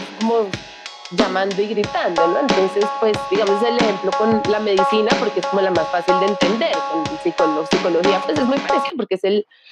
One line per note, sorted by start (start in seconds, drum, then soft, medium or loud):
0.21 ride medium
0.53 kick loud
0.53 ride medium
0.86 ride medium
1.05 ride soft
1.18 snare loud
1.18 ride medium
1.51 ride medium
1.84 kick loud
1.84 ride medium
1.84 tabla na medium
2.16 ride medium
2.16 tabla na medium
2.37 tabla na soft
2.49 snare loud
2.49 ride medium
2.49 tabla na soft
2.81 ride medium
2.81 tabla na medium
3.02 tabla na soft
3.14 kick loud
3.14 ride medium
3.14 tabla na medium
3.35 snare soft
3.35 tabla na soft
3.47 ride medium
3.47 tabla na medium
3.68 tabla na soft
3.79 snare loud
3.79 ride medium
3.79 tabla na medium
4.12 ride medium
4.12 tabla na loud
4.32 kick medium
4.32 tabla na soft
4.45 kick loud
4.45 ride medium
4.45 tabla na soft
4.77 ride medium
4.77 tabla na loud
4.98 tabla na soft
5.10 snare loud
5.10 ride medium
5.10 tabla na medium
5.43 ride medium
5.43 tabla na medium
5.63 tabla na soft
5.75 kick loud
5.75 ride medium
5.75 tabla na medium
5.96 tabla na soft
6.08 ride medium
6.08 tabla na loud
6.28 ride soft
6.28 tabla na soft
6.41 snare loud
6.41 ride medium
6.41 tabla na soft
6.73 ride medium
6.73 tabla na loud
6.93 tabla na soft
7.05 kick loud
7.05 ride medium
7.05 tabla na medium
7.38 ride medium
7.38 tabla na medium
7.60 tabla na soft
7.71 snare loud
7.71 ride medium
7.71 tabla na soft
8.04 snare loud
8.04 ride medium
8.04 tabla na medium
8.24 tabla na soft
8.36 kick loud
8.36 ride medium
8.36 tabla na medium
8.57 snare soft
8.57 tabla na soft
8.69 ride medium
8.69 tabla na medium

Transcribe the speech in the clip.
como llamando y gritando, ¿no? Entonces, pues, digamos, el ejemplo con la medicina, porque es como la más fácil de entender, con el psicología, pues es muy parecido, porque es, el,